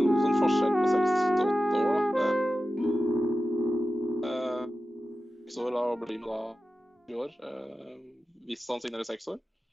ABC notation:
X:1
M:4/4
L:1/16
Q:"Swing 16ths" 1/4=87
K:Abmix
V:1 name="Flugelhorn"
A4 G4 A4 c3 z | z16 | G2 B2 A2 G2 F4 z4 |]
V:2 name="Vibraphone"
[A,C=EGA]16 | [B,_CE_F=FA]16 | [G,=A,B,D_Af]16 |]